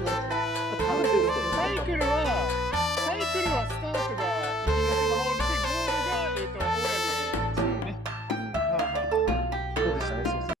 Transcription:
Already playing: A1
0.06 C4 A4, cowbell, low agogo, maracas
0.30 E4 B4, low agogo, maracas
0.55 cowbell, maracas
0.79 D2 A4 C5, cowbell, low agogo, maracas
1.04 C5, cowbell, low agogo, maracas
1.27 C5 D5
1.52 B1, cowbell, low timbale, low agogo, maracas
1.76 D4, cowbell, maracas
2.01 A4, cowbell, low agogo, maracas
2.24 B3 B4, maracas
2.49 cowbell, low agogo, maracas
2.73 E2 D4 D5, cowbell, low agogo, maracas
2.97 E4 D5, cowbell, maracas
3.21 D4 E5
3.45 A1, cowbell, low timbale, low agogo, maracas
3.70 G4, cowbell, maracas
3.94 C4 G4, cowbell, low agogo, maracas
4.18 E4 A4, low agogo
4.43 cowbell, maracas
4.66 D2 A4 C5, cowbell, low agogo, maracas
4.91 cowbell, low agogo, maracas
5.15 C5
5.39 B1 D5, cowbell, low timbale, low agogo, maracas
5.64 D4 C5, cowbell, maracas
5.87 B4, cowbell, low agogo, maracas
6.12 B3, maracas
6.36 cowbell, low agogo, maracas
6.60 E2 D4 A4, cowbell, low agogo, maracas
6.85 E4, cowbell, maracas
7.08 D4, maracas
7.33 A1, cowbell, high bongo, low timbale, low agogo, maracas
7.57 G4, cowbell, low bongo, high timbale, maracas
7.82 high bongo
8.06 A5, high timbale
8.30 G5, high bongo
8.54 D2 E5, high bongo, high timbale
8.79 F5, high bongo, high timbale
8.95 D5
9.04 high bongo
9.11 A4
9.27 B1 F4, high bongo, low bongo, high timbale
9.52 G4, high bongo
9.76 A4, high bongo, high timbale
10.01 G4, high timbale
10.25 F4, high bongo
10.49 E2 E4, high bongo, high timbale

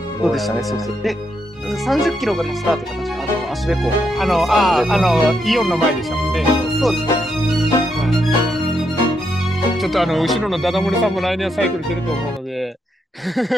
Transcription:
Already playing: F1 F2 C#4 G#4 C#5 C#6
0.18 G#1 G#2 G#3 G#4 C5 D#6
0.87 F6
1.10 D#6
1.34 F#6
1.55 C#2 G#4 D#6
1.78 C#6
1.89 C6
1.98 G#3 F4 C#5 C#6
2.21 G#1 F4
2.63 G#3 F4 C#5 C6
2.85 C2 F#4 A#5
3.06 G#5
3.19 A#5
3.27 G#3 F#4 G#4 D#5 C6
3.49 C2 D#4 G#5
3.70 F4
3.91 G#3 F#4 G#4 D#5
4.12 C#2 C#6
4.33 D#6
4.54 G#3 F4 G#4 C#5 F6
4.76 A#1 F#4 D#6
5.18 A#3 F#4 C#5 C#6
5.40 G#1 F4 C6
5.82 C4 D#4 G#4 C5 A#5
6.02 D#2 D#4 C6
6.44 C4 D#4 G#4 C5 D#6
6.65 A1 F6
6.87 D#6
6.97 F6
7.07 C4 D#4 F4 C5 F6
7.29 A1 D#6
7.51 F#6
7.62 F6
7.69 C4 D#4 F4 C5 D#6
7.91 A#1 C#6
8.12 F6
8.23 G#6
8.33 A#3 F4 A#4 C#5 F#6
8.55 F1 F6
8.77 D#6
8.89 F6
8.97 A#3 F4 A#4 C#5
9.19 F#1 F#4 D#6
9.41 C#6
9.51 C6
9.61 A#3 F#4 A#4 C#5 C#6
9.82 C2 D#4 C6
10.04 G#5
10.15 A#5
10.26 C4 F#4 A#4 D#5 C6
10.49 F2 F4 C#6
10.93 A#3 F4 A#4 F5
11.16 F2 F#4
11.38 F4
11.50 D#4
11.60 C4 F4 A4 F5
11.83 A#1 A#2 C#4 F4 A#4 A#5
12.04 C5 C6
12.15 A#4 A#5
12.26 G#4 G#5

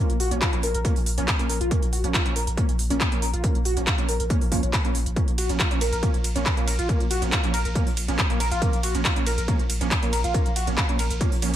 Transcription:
0.00 F3 A#3 C#4
0.10 A#1 A#3, closed hi-hat
0.20 A#1 F#4, open hi-hat
0.31 A#1 F3 A#3 C#4, closed hi-hat
0.42 F4, kick, clap, closed hi-hat
0.53 A#1 F3 A#3 C#4, closed hi-hat
0.63 A#1 A#4, open hi-hat
0.74 A#1 A#4, closed hi-hat
0.85 F3 A#3 C#4, kick, closed hi-hat
0.96 A#1, open hi-hat
1.06 A#1, open hi-hat
1.18 A#1 F3 A#3 C#4, closed hi-hat
1.28 kick, clap, closed hi-hat
1.39 A#1 F3 A#3 C#4, closed hi-hat
1.50 A#1 A#4, open hi-hat
1.61 A#1 F4, closed hi-hat
1.71 F3 A#3 C#4, kick, closed hi-hat
1.82 A#1 A#3, closed hi-hat
1.93 A#1 F#4, open hi-hat
2.04 A#1 F3 A#3 C#4, closed hi-hat
2.14 F4, kick, clap, closed hi-hat
2.26 A#1 F3 A#3 C#4, closed hi-hat
2.36 A#1 A#4, open hi-hat
2.47 A#1 A#4, closed hi-hat
2.57 F3 A#3 C#4, kick, closed hi-hat
2.69 A#1, closed hi-hat
2.79 A#1, open hi-hat
2.90 A#1 F3 A#3 C#4, closed hi-hat
3.01 kick, clap, closed hi-hat
3.12 A#1 F3 A#3 C#4, closed hi-hat
3.22 A#1 A#4, open hi-hat
3.33 A#1 F4, closed hi-hat
3.44 F3 A#3 C#4, kick, closed hi-hat
3.55 A#1 A#3, closed hi-hat
3.65 A#1 F#4, open hi-hat
3.77 A#1 F3 A#3 C#4, closed hi-hat
3.87 F4, kick, clap, closed hi-hat
3.98 A#1 F3 A#3 C#4, closed hi-hat
4.09 A#1 A#4, open hi-hat
4.20 A#1 A#4, closed hi-hat
4.30 F3 A#3 C#4, kick, closed hi-hat
4.41 A#1, open hi-hat
4.52 A#1 F3 A#3 C#4 F4, kick, open hi-hat
4.63 A#1 C#4, closed hi-hat
4.73 kick, clap, closed hi-hat
4.85 A#1 F3 A#3 C#4, closed hi-hat
4.95 A#1, open hi-hat
5.06 A#1, closed hi-hat
5.16 F3 A#3 C#4, kick, closed hi-hat
5.28 A#1 A#3, closed hi-hat
5.38 A#1 F#4, open hi-hat, ride
5.49 A#1 F3 A#3 C#4, closed hi-hat
5.60 F4, kick, clap, closed hi-hat
5.71 A#1 F3 A#3 C#4, closed hi-hat
5.81 A#1 A#4, open hi-hat, ride
5.92 A#1 A#4, closed hi-hat
6.03 F3 A#3 C#4, kick, closed hi-hat
6.14 A#1, closed hi-hat
6.24 A#1, open hi-hat, ride
6.36 A#1 F3 A#3 C#4, closed hi-hat
6.46 kick, clap, closed hi-hat
6.57 A#1 F3 A#3 C#4, closed hi-hat
6.67 A#1 A#4, open hi-hat, ride
6.79 A#1 F4, closed hi-hat
6.89 F3 A#3 C#4, kick, closed hi-hat
7.00 A#1 A#3, closed hi-hat
7.11 A#1 F#4, open hi-hat, ride
7.22 A#1 F3 A#3 C#4, closed hi-hat
7.32 F4, kick, clap, closed hi-hat
7.44 A#1 F3 A#3 C#4, closed hi-hat
7.54 A#1 A#4, open hi-hat, ride
7.65 A#1 A#4, closed hi-hat
7.75 F3 A#3 C#4, kick, closed hi-hat
7.87 A#1, open hi-hat
7.97 A#1, open hi-hat, ride
8.08 A#1 F3 A#3 C#4, closed hi-hat
8.19 kick, clap, closed hi-hat
8.30 A#1 F3 A#3 C#4, closed hi-hat
8.40 A#1 A#4, open hi-hat, ride
8.51 A#1 F4, closed hi-hat
8.62 F3 A#3 C#4, kick, closed hi-hat
8.73 A#1 A#3, closed hi-hat
8.83 A#1 F#4, open hi-hat, ride
8.95 A#1 F3 A#3 C#4, closed hi-hat
9.05 F4, kick, clap, closed hi-hat
9.16 A#1 F3 A#3 C#4, closed hi-hat
9.27 A#1 A#4, open hi-hat, ride
9.38 A#1 A#4, closed hi-hat
9.48 F3 A#3 C#4, kick, closed hi-hat
9.59 A#1, closed hi-hat
9.70 A#1, open hi-hat, ride
9.81 A#1 F3 A#3 C#4, closed hi-hat
9.91 kick, clap, closed hi-hat
10.03 A#1 F3 A#3 C#4, closed hi-hat
10.13 A#1 A#4, open hi-hat, ride
10.24 A#1 F4, closed hi-hat
10.34 F3 A#3 C#4, kick, closed hi-hat
10.46 A#1 A#3, closed hi-hat
10.56 A#1 F#4, open hi-hat, ride
10.67 A#1 F3 A#3 C#4, closed hi-hat
10.78 F4, kick, clap, closed hi-hat
10.89 A#1 F3 A#3 C#4, closed hi-hat
10.99 A#1 A#4, open hi-hat, ride
11.10 A#1 A#4, closed hi-hat
11.21 F3 A#3 C#4, kick, closed hi-hat
11.32 A#1, open hi-hat
11.42 A#1 F3 A#3 C#4, open hi-hat, ride

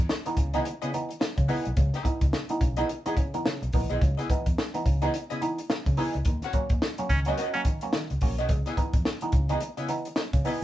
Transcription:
0.09 muted hollow-body jazz guitar stroke, snare
0.25 E3 B3 D#4, muted hollow-body jazz guitar stroke, closed hi-hat
0.37 C#2 C#3, kick, closed hi-hat
0.54 E3 B3 D#4 E4 G#4 D#5, closed hi-hat
0.65 B3 D#4, muted hollow-body jazz guitar stroke, closed hi-hat
0.82 C#3 B3 E4 G#4 D#5, closed hi-hat
0.92 E3 B3 D#4, muted hollow-body jazz guitar stroke, closed hi-hat
1.09 muted hollow-body jazz guitar stroke, closed hi-hat
1.20 B3 D#4, muted hollow-body jazz guitar stroke, snare
1.36 C#3, muted hollow-body jazz guitar stroke, kick, closed hi-hat
1.48 E3 B3 D#4 E4 G#4 D#5, open hi-hat
1.65 B1, muted hollow-body jazz guitar stroke, closed hi-hat
1.77 C#2 C#3, muted hollow-body jazz guitar stroke, kick, closed hi-hat
1.93 B3 D#4 E4 G#4 E5, snare, closed hi-hat
2.04 E3 B3 D#4, muted hollow-body jazz guitar stroke, kick, closed hi-hat
2.21 C#2, muted hollow-body jazz guitar stroke, kick, closed hi-hat
2.33 muted hollow-body jazz guitar stroke, snare
2.49 E3 B3 D#4, muted hollow-body jazz guitar stroke, closed hi-hat
2.61 B1 C#3, kick, closed hi-hat
2.76 E3 B3 D#4 E4 G#4 D#5, closed hi-hat
2.89 muted hollow-body jazz guitar stroke, closed hi-hat
3.06 E3 B3 D#4 E4 G#4 D#5, closed hi-hat
3.16 C#3, muted hollow-body jazz guitar stroke, kick, closed hi-hat
3.34 E3 B3 D#4, muted hollow-body jazz guitar stroke, closed hi-hat
3.45 C#3, muted hollow-body jazz guitar stroke, snare
3.62 B1, muted hollow-body jazz guitar stroke, closed hi-hat
3.73 A#1 E3 B3 D#4, kick, open hi-hat
3.89 B1 B3 D#4 E4 G#4 D#5, closed hi-hat
4.01 C#2 C#3, muted hollow-body jazz guitar stroke, kick, closed hi-hat
4.17 B3 D#4 E4 G#4 D#5, snare, closed hi-hat
4.29 E3 B3 D#4, muted hollow-body jazz guitar stroke, kick, closed hi-hat
4.46 E2, muted hollow-body jazz guitar stroke, kick, closed hi-hat
4.58 muted hollow-body jazz guitar stroke, snare
4.74 E3 B3 D#4, muted hollow-body jazz guitar stroke, closed hi-hat
4.85 C#2 C#3, kick, closed hi-hat
5.02 E3 B3 D#4 E4 G#4 D#5, closed hi-hat
5.14 B3 D#4, muted hollow-body jazz guitar stroke, closed hi-hat
5.30 C#3 B3 E4 G#4 D#5, closed hi-hat
5.41 E3 B3 D#4, muted hollow-body jazz guitar stroke, closed hi-hat
5.58 muted hollow-body jazz guitar stroke, closed hi-hat
5.70 B3 D#4, muted hollow-body jazz guitar stroke, snare
5.86 C#3, muted hollow-body jazz guitar stroke, kick, closed hi-hat
5.97 E3 B3 D#4 E4 G#4 D#5, open hi-hat
6.14 C#2, muted hollow-body jazz guitar stroke, closed hi-hat
6.25 D#2 D#3, muted hollow-body jazz guitar stroke, kick, closed hi-hat
6.42 A#3 C#4 F#4 A#4 F#5, snare, closed hi-hat
6.53 F#3 A#3 C#4, muted hollow-body jazz guitar stroke, kick, closed hi-hat
6.69 D#2, muted hollow-body jazz guitar stroke, kick, closed hi-hat
6.82 muted hollow-body jazz guitar stroke, snare
6.98 F#3 A#3 C#4, muted hollow-body jazz guitar stroke, closed hi-hat
7.10 C#2 D#3 C#4, kick, closed hi-hat
7.25 F#3 A#3 C#4 F#4 A#4 D#5, closed hi-hat
7.38 C#4 F#4 A#4 D#5, closed hi-hat
7.53 F#3 A#3 C#4, closed hi-hat
7.65 D#3, muted hollow-body jazz guitar stroke, kick, closed hi-hat
7.81 F#3 A#3 C#4, muted hollow-body jazz guitar stroke, closed hi-hat
7.93 D#3, muted hollow-body jazz guitar stroke, snare
8.10 C#2, muted hollow-body jazz guitar stroke, closed hi-hat
8.21 A#1 F#3 A#3 C#4, kick, open hi-hat
8.38 B1 C#4 F#4 A#4 D#5, closed hi-hat
8.49 C#2 C#3, muted hollow-body jazz guitar stroke, kick, closed hi-hat
8.66 B3 D#4 E4 G#4 D#5, snare, closed hi-hat
8.77 E3 B3 D#4, muted hollow-body jazz guitar stroke, kick, closed hi-hat
8.93 E2, muted hollow-body jazz guitar stroke, kick, closed hi-hat
9.05 muted hollow-body jazz guitar stroke, snare
9.21 E3 B3 D#4, muted hollow-body jazz guitar stroke, closed hi-hat
9.32 C#2 C#3, kick, closed hi-hat
9.49 E3 B3 D#4 E4 G#4 D#5, closed hi-hat
9.60 B3 D#4, muted hollow-body jazz guitar stroke, closed hi-hat
9.77 C#3 B3 E4 G#4 D#5, closed hi-hat
9.88 E3 B3 D#4, muted hollow-body jazz guitar stroke, closed hi-hat
10.05 muted hollow-body jazz guitar stroke, closed hi-hat
10.16 B3 D#4, muted hollow-body jazz guitar stroke, snare
10.33 C#3, muted hollow-body jazz guitar stroke, kick, closed hi-hat
10.45 E3 B3 D#4 E4 G#4 D#5, open hi-hat

